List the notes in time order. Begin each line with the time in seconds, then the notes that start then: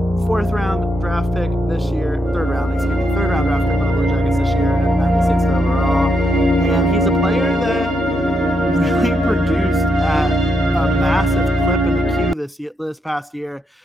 Already playing: A#1 F2
0.00 C#4 F5
0.23 D#4
1.34 F4
1.85 A#4
10.09 G#4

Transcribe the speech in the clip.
fourth round draft pick this year, third round, excuse me, third round draft pick for the Blue Jackets this year at 96th overall. And he's a player that really produced at a massive clip in the Q this year, this past year.